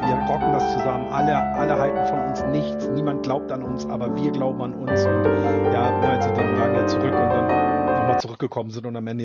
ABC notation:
X:1
M:3/4
L:1/8
Q:1/4=156
K:Gm
V:1 name="Grand piano"
a g ^f g =e2 | ^f =e d ^c f e | d6- | d4 z2 |
[Gd] [Ec] [DB] [Af] [Bg] [ca] | [Bg] [Af] [Ge] [Fd] [Ec]2 | [^Fd] [Ec] [Fe] [Fd] [Fc] [Fd] |]
V:2 name="Grand piano"
^C,,2 [G,A,=E]4 | ^C,,2 [G,A,=E]4 | D,,2 [G,A,D]4 | D,,2 [^F,A,D]4 |
G,,,2 [G,B,]4 | G,,,2 [G,B,D]4 | ^F,,,2 [A,CD]4 |]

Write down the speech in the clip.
Wir rocken das zusammen. Alle, alle halten von uns nichts. Niemand glaubt an uns, aber wir glauben an uns. Und ja, na, sie den lagen ja zurück und dann nochmal zurückgekommen sind und am Ende